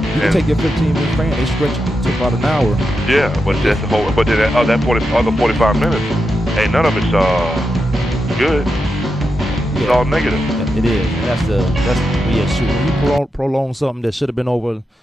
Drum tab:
CC |----------------|----------------|----------------|----------------|
RD |----------------|----------------|----------------|----------------|
HH |o---o---o---o---|o---o---o---o---|o---o---o---o---|o---o---o---o---|
SD |--o---o---o---o-|--o---o---o---o-|--o---o---o---o-|--o---o---o---o-|
BD |o---o--oo---o--o|o---o--oo---o--o|o---o--oo---o--o|o---o--oo---o--o|

CC |----------------|----------------|----------------|----------------|
RD |----------------|----------------|----------------|----------------|
HH |o---o---o---o---|o---o---o---o---|o---o---o---o---|o---o---o---o---|
SD |--o---o---o---o-|--o---o---o---o-|--o---o---o---o-|--o---o---o---o-|
BD |o---o--oo---o--o|o---o--oo---o--o|o---o--oo---o--o|o---o--oo---o--o|

CC |x---------------|
RD |----x---x---x---|
HH |----------------|
SD |--o---o---o---o-|
BD |o---o---o---o---|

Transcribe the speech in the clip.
You can take your 15 minutes fan. They stretch it to about an hour. Yeah, but that's the whole. But that, uh, that 40, other 45 minutes, ain't none of it's uh good. It's Yeah. all negative. It it is, and that's the that's yeah. Shoot, when you prolong, prolong something that should have been over